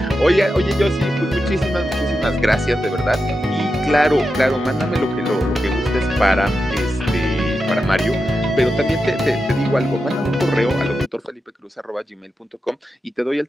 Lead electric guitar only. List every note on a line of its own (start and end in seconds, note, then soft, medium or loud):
0.12 1.02 G#4 medium
1.03 1.30 B4 medium
1.33 1.41 C#5 loud
1.62 1.91 D#5 medium
1.92 2.22 D#5 loud
2.23 2.31 E5 medium
2.54 4.31 F#5 loud
5.56 5.86 A4 medium
5.87 6.10 B4 medium
6.10 6.17 C#5 medium
6.17 6.47 B4 medium
6.47 6.69 A4 medium
6.71 6.77 C#5 medium
6.78 6.86 B4 medium
7.08 7.39 A4 medium
7.38 7.61 C#5 loud
7.61 7.68 E5 medium
7.69 7.77 D#5 medium
7.99 9.46 E5 medium
10.34 10.40 B4 medium
10.41 10.69 A4 medium
10.71 11.00 B4 medium
11.01 11.06 B4 medium